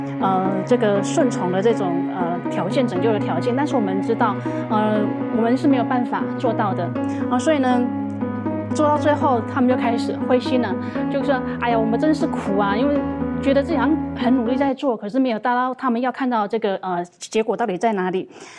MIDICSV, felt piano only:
0, 0, Header, 1, 2, 480
1, 0, Start_track
1, 0, Key_signature, 5, "minor"
1, 0, Tempo, 500000
1, 915, Time_signature, 4, 2, 24, 8
1, 14110, End_track
2, 0, Start_track
2, 0, Title_t, "Felt piano"
2, 0, Program_c, 0, 0
2, 194, Note_on_c, 0, 59, 83
2, 329, Note_off_c, 0, 59, 0
2, 431, Note_on_c, 0, 63, 93
2, 567, Note_off_c, 0, 63, 0
2, 672, Note_on_c, 0, 59, 76
2, 808, Note_off_c, 0, 59, 0
2, 915, Note_on_c, 0, 61, 98
2, 1050, Note_off_c, 0, 61, 0
2, 1151, Note_on_c, 0, 59, 84
2, 1422, Note_off_c, 0, 59, 0
2, 1633, Note_on_c, 0, 61, 83
2, 1904, Note_off_c, 0, 61, 0
2, 2112, Note_on_c, 0, 59, 86
2, 2248, Note_off_c, 0, 59, 0
2, 2353, Note_on_c, 0, 63, 94
2, 2488, Note_off_c, 0, 63, 0
2, 2596, Note_on_c, 0, 59, 79
2, 2731, Note_off_c, 0, 59, 0
2, 2838, Note_on_c, 0, 61, 101
2, 2972, Note_off_c, 0, 61, 0
2, 3076, Note_on_c, 0, 59, 89
2, 3346, Note_off_c, 0, 59, 0
2, 3558, Note_on_c, 0, 61, 84
2, 3827, Note_off_c, 0, 61, 0
2, 4034, Note_on_c, 0, 59, 87
2, 4170, Note_off_c, 0, 59, 0
2, 4276, Note_on_c, 0, 63, 92
2, 4410, Note_off_c, 0, 63, 0
2, 4514, Note_on_c, 0, 59, 80
2, 4649, Note_off_c, 0, 59, 0
2, 4752, Note_on_c, 0, 61, 99
2, 4888, Note_off_c, 0, 61, 0
2, 4993, Note_on_c, 0, 59, 83
2, 5264, Note_off_c, 0, 59, 0
2, 5476, Note_on_c, 0, 61, 83
2, 5746, Note_off_c, 0, 61, 0
2, 5956, Note_on_c, 0, 59, 87
2, 6091, Note_off_c, 0, 59, 0
2, 6197, Note_on_c, 0, 63, 85
2, 6331, Note_off_c, 0, 63, 0
2, 6435, Note_on_c, 0, 59, 72
2, 6570, Note_off_c, 0, 59, 0
2, 6675, Note_on_c, 0, 61, 103
2, 6810, Note_off_c, 0, 61, 0
2, 6916, Note_on_c, 0, 59, 86
2, 7186, Note_off_c, 0, 59, 0
2, 7397, Note_on_c, 0, 61, 81
2, 7667, Note_off_c, 0, 61, 0
2, 7880, Note_on_c, 0, 59, 85
2, 8014, Note_off_c, 0, 59, 0
2, 8116, Note_on_c, 0, 63, 91
2, 8251, Note_off_c, 0, 63, 0
2, 8357, Note_on_c, 0, 59, 84
2, 8491, Note_off_c, 0, 59, 0
2, 8596, Note_on_c, 0, 61, 97
2, 8731, Note_off_c, 0, 61, 0
2, 8837, Note_on_c, 0, 59, 82
2, 9106, Note_off_c, 0, 59, 0
2, 9315, Note_on_c, 0, 61, 87
2, 9585, Note_off_c, 0, 61, 0
2, 9797, Note_on_c, 0, 59, 83
2, 9932, Note_off_c, 0, 59, 0
2, 10036, Note_on_c, 0, 63, 95
2, 10171, Note_off_c, 0, 63, 0
2, 10277, Note_on_c, 0, 59, 80
2, 10412, Note_off_c, 0, 59, 0
2, 10514, Note_on_c, 0, 61, 97
2, 10649, Note_off_c, 0, 61, 0
2, 10757, Note_on_c, 0, 59, 84
2, 11027, Note_off_c, 0, 59, 0
2, 11235, Note_on_c, 0, 61, 90
2, 11505, Note_off_c, 0, 61, 0
2, 11717, Note_on_c, 0, 59, 86
2, 11851, Note_off_c, 0, 59, 0
2, 11959, Note_on_c, 0, 61, 88
2, 12093, Note_off_c, 0, 61, 0
2, 12196, Note_on_c, 0, 59, 83
2, 12330, Note_off_c, 0, 59, 0
2, 12435, Note_on_c, 0, 61, 99
2, 12570, Note_off_c, 0, 61, 0
2, 12676, Note_on_c, 0, 59, 83
2, 12946, Note_off_c, 0, 59, 0
2, 13157, Note_on_c, 0, 61, 83
2, 13427, Note_off_c, 0, 61, 0
2, 13637, Note_on_c, 0, 59, 79
2, 13772, Note_off_c, 0, 59, 0
2, 13880, Note_on_c, 0, 61, 84
2, 14014, Note_off_c, 0, 61, 0
2, 14110, End_track
0, 0, End_of_file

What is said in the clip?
呃这个顺从的这种呃条件拯救的条件，但是我们知道呃我们是没有办法做到的啊，所以呢。做到最后，他们就开始灰心了，就说：“哎呀，我们真是苦啊！因为觉得这样很努力在做，可是没有达到他们要看到这个呃结果到底在哪里。